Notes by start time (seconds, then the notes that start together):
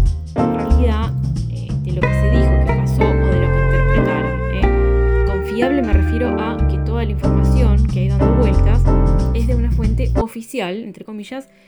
0.05 D#2, shaker
0.27 shaker
0.36 A#3 C4 D#4 F4 A4, high conga, low conga, shaker
0.59 shaker
0.70 D2, high conga, shaker
0.91 shaker
1.03 C2, low conga, shaker
1.24 high conga, shaker
1.36 A#1, shaker
1.56 shaker
1.69 C#2, low conga, shaker
1.89 high conga, shaker
2.01 C2 C5 D#5
2.32 D3 A#3 C4 E4 G4
2.67 C2 A#4 E5
2.98 A3 C4 D4 D#4 G4 A4 C5
3.32 F1
3.96 B1 A3 C4 D4 D#4 G4
4.60 A#1 A#3 C4 D4 F4 G4 A#4
5.28 D2
5.60 F4 A4
5.81 D#4 G4
5.93 D#2
6.23 G3 A#3 F4 G4 D5
6.33 A4
6.59 C#2
7.22 C2 G3 C4 D4 D#4 A4, shaker
7.44 shaker
7.56 shaker
7.77 shaker
7.89 C2, shaker
8.09 shaker
8.19 G3 C4 D4 D#4 A4, high conga, low conga, shaker
8.42 shaker
8.53 F1, shaker
8.74 shaker
8.85 G3 C4 D4 D#4 A4, low conga, shaker
9.06 high conga, shaker
9.19 B1, shaker
9.39 shaker
9.51 low conga, shaker
9.71 high conga, shaker
9.84 A#1, shaker
10.05 shaker
10.15 G3 C4 D4 F4 A4, shaker